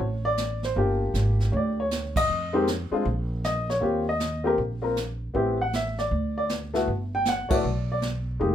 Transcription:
Already playing: upright piano C#5
0.00 upright bass A1, brush sweep, kick
0.25 upright piano D5
0.37 snare, hi-hat pedal
0.63 upright piano C5, snare
0.76 upright bass G1, upright piano A#3 D4 F4 G4, brush sweep, kick
1.14 upright bass G#1, snare, hi-hat pedal
1.40 snare
1.52 upright bass D2, upright piano C#5, brush sweep, kick
1.57 upright piano D5
1.80 upright piano C#5
1.91 snare, hi-hat pedal
2.16 upright piano D#5, kick, crash
2.29 upright bass F2, brush sweep
2.53 upright piano G#3 C4 D#4 G4 A#4
2.67 snare, hi-hat pedal
2.91 upright piano G#3 C4 D4 F4, muted upright bass stroke
3.05 upright bass A#1, brush sweep, kick
3.44 upright piano D#5, snare, hi-hat pedal
3.69 upright piano C#5, snare
3.81 upright bass D#2, upright piano A#3 C4 F4 G4, brush sweep, kick
4.09 upright piano D#5
4.20 snare, hi-hat pedal
4.44 upright piano A#3 C4 F4 G4 A#4
4.58 upright bass A#1, brush sweep, kick
4.82 upright piano A#3 C4 F4 A#4
4.96 snare, hi-hat pedal
5.34 upright bass A1, upright piano B3 C4 E4 G4, brush sweep, kick
5.61 upright piano F#5
5.73 upright piano E5, snare, hi-hat pedal
5.98 upright piano D5, snare
6.11 upright bass D2, brush sweep, kick
6.38 upright piano D5
6.49 snare, hi-hat pedal
6.74 upright piano A3 B3 E4 F#4, snare
6.88 upright bass G1, brush sweep, kick
7.15 upright piano G5
7.25 upright piano F#5, snare, hi-hat pedal
7.49 upright piano A3 B3 E4 F#4 C#5, muted upright bass stroke, kick, crash
7.54 upright piano D5
7.64 upright bass B1, brush sweep
7.92 upright piano D5
8.02 snare, hi-hat pedal
8.40 upright bass F1, upright piano G#3 A#3 D#4 G4, brush sweep, kick

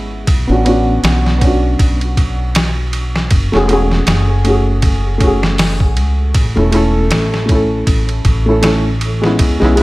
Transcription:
Already playing: upright bass G#1, upright piano G#3 B3 C#4 E4
0.27 upright bass B1, kick, ride
0.47 upright bass A1, upright piano B3 C#4 D4
0.52 upright piano F#4
0.65 upright piano B3 C#4 D4, ride
0.69 upright piano F#4
1.03 upright bass B1, snare, ride
1.26 snare
1.38 upright piano B3 C#4, kick, ride
1.44 upright piano D4 F#4
1.79 upright bass B1, kick, ride
2.01 ride
2.17 kick, ride
2.55 snare, ride
2.93 ride
3.16 snare
3.31 upright bass F#1, kick, ride
3.52 upright bass E1, upright piano A3 C#4 F#4, snare
3.56 upright piano G#4
3.68 upright piano A3 C#4 F#4, ride
3.73 upright piano G#4
3.91 snare
4.07 upright bass F#1, snare, ride
4.44 upright piano A3 C#4 F#4, ride
4.49 upright piano G#4
4.82 kick, ride
5.18 upright piano A3 C#4, kick, ride
5.24 upright piano F#4 G#4
5.43 snare
5.58 snare, open hi-hat
5.80 kick
5.97 upright bass C#2, ride
6.34 upright bass A1, kick, ride
6.55 upright bass E1, upright piano A3 C#4 E4
6.60 upright piano A4
6.71 upright piano A3 C#4 E4, ride
6.76 upright piano A4
7.11 upright bass A1, snare, ride
7.34 snare
7.46 upright piano A3 C#4, kick, ride
7.51 upright piano E4 A4
7.87 upright bass A1, kick, ride
8.09 ride
8.25 upright bass A1, kick, ride
8.46 upright piano A3 C#4 E4
8.50 upright piano A4
8.62 upright piano A3 C#4 E4, snare, ride
8.66 upright piano A4
9.01 ride
9.22 upright piano G#3 B3 C#4, snare
9.26 upright piano E4
9.39 upright bass C#2, kick, ride
9.60 upright bass B1, upright piano G#3 B3 C#4, snare
9.64 upright piano E4
9.76 upright piano G#3 B3 C#4, ride

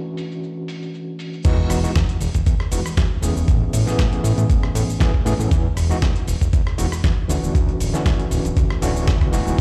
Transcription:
Already playing: tine electric piano E3 A3 C#4 D4 F#4
0.17 open hi-hat, shaker
0.31 shaker
0.43 shaker
0.68 open hi-hat, shaker
0.82 shaker
0.94 shaker
1.19 open hi-hat, shaker
1.33 shaker
1.44 analog synth bass E2, tine electric piano E3 G#3 B3 D#4 F#4, kick, closed hi-hat, crash, shaker
1.70 analog synth bass E1, cross-stick, open hi-hat, shaker
1.83 tine electric piano E3 G#3 B3 D#4 F#4, shaker
1.96 analog synth bass E2, kick, snare, closed hi-hat, shaker
2.09 closed hi-hat
2.21 analog synth bass E1, open hi-hat, shaker
2.34 analog synth bass E1, kick, closed hi-hat, shaker
2.46 analog synth bass E2, kick, closed hi-hat, shaker
2.60 cross-stick
2.71 analog synth bass E1, tine electric piano E3 G#3 B3 D#4 F#4, open hi-hat, shaker
2.86 analog synth bass E2, cross-stick, shaker
2.97 analog synth bass E2, kick, snare, closed hi-hat, shaker
3.21 analog synth bass E1, tine electric piano E3 A3 B3 C#4 G#4, open hi-hat, shaker
3.36 analog synth bass E1, shaker
3.48 analog synth bass A1, kick, closed hi-hat, shaker
3.73 analog synth bass A2, open hi-hat, shaker
3.86 analog synth bass A1, tine electric piano E3 A3 B3 C#4 G#4, snare, shaker
3.99 analog synth bass A1, kick, snare, closed hi-hat, shaker
4.13 closed hi-hat
4.24 analog synth bass A2, open hi-hat, shaker
4.38 analog synth bass A2, closed hi-hat, shaker
4.50 analog synth bass A1, kick, closed hi-hat, shaker
4.63 cross-stick
4.75 analog synth bass A2, open hi-hat, shaker
4.89 analog synth bass A1, shaker
5.00 analog synth bass A1, tine electric piano E3 A3 B3 C#4 G#4, kick, snare, closed hi-hat, shaker
5.14 kick
5.25 analog synth bass A2, tine electric piano E3 A3 B3 C#4 G#4, open hi-hat, shaker
5.39 analog synth bass A2, tine electric piano E3 A3 B3 C#4 A4, shaker
5.51 analog synth bass E2, kick, closed hi-hat, shaker
5.76 analog synth bass E1, cross-stick, open hi-hat, shaker
5.90 tine electric piano E3 G#3 B3 D#4 F#4, shaker
6.02 analog synth bass E2, kick, snare, closed hi-hat, shaker
6.16 closed hi-hat
6.27 analog synth bass E1, open hi-hat, shaker
6.41 analog synth bass E1, kick, closed hi-hat, shaker
6.53 analog synth bass E2, kick, closed hi-hat, shaker
6.67 cross-stick
6.78 analog synth bass E1, tine electric piano E3 G#3 B3 D#4 F#4, open hi-hat, shaker
6.92 analog synth bass E2, cross-stick, shaker
7.04 analog synth bass E2, kick, snare, closed hi-hat, shaker
7.28 analog synth bass D1, tine electric piano E3 A3 C#4 D4 F#4, open hi-hat, shaker
7.42 analog synth bass D1, shaker
7.55 analog synth bass D2, kick, closed hi-hat, shaker
7.69 closed hi-hat
7.80 analog synth bass D1, open hi-hat, shaker
7.93 analog synth bass D2, tine electric piano E3 A3 C#4 D4 F#4, snare, closed hi-hat, shaker
8.06 analog synth bass D2, kick, snare, closed hi-hat, shaker
8.20 closed hi-hat
8.31 analog synth bass D1, open hi-hat, shaker
8.45 analog synth bass D1, closed hi-hat, shaker
8.57 analog synth bass D2, kick, closed hi-hat, shaker
8.70 cross-stick
8.82 analog synth bass D1, tine electric piano E3 A3 C#4 D4 F#4, open hi-hat, shaker
8.96 shaker
9.07 analog synth bass D2, kick, snare, closed hi-hat, shaker
9.21 kick, cross-stick, closed hi-hat
9.32 analog synth bass D1, tine electric piano E3 G#3 B3 D#4 F#4, open hi-hat, shaker
9.47 analog synth bass D1, shaker

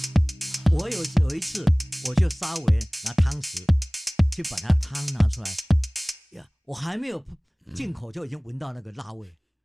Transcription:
Already playing: analog synth pad C3 G3 D#4
0.04 closed hi-hat
0.16 kick
0.29 closed hi-hat
0.41 open hi-hat
0.54 closed hi-hat
0.66 kick
0.79 closed hi-hat
0.92 open hi-hat
1.05 closed hi-hat
1.17 kick
1.30 closed hi-hat
1.42 open hi-hat
1.55 closed hi-hat
1.67 kick
1.80 closed hi-hat
1.92 open hi-hat
2.05 closed hi-hat
2.18 kick
2.31 closed hi-hat
2.43 open hi-hat
2.56 closed hi-hat
2.68 kick
2.81 closed hi-hat
2.93 open hi-hat
3.06 closed hi-hat
3.18 kick
3.31 closed hi-hat
3.44 open hi-hat
3.57 closed hi-hat
3.69 kick
3.82 closed hi-hat
3.94 open hi-hat
4.07 closed hi-hat
4.19 kick
4.32 closed hi-hat
4.45 open hi-hat
4.58 closed hi-hat
4.70 kick
4.83 closed hi-hat
4.95 open hi-hat
5.08 closed hi-hat
5.20 kick
5.33 closed hi-hat
5.45 open hi-hat
5.58 closed hi-hat
5.71 kick
5.84 closed hi-hat
5.96 open hi-hat
6.09 closed hi-hat

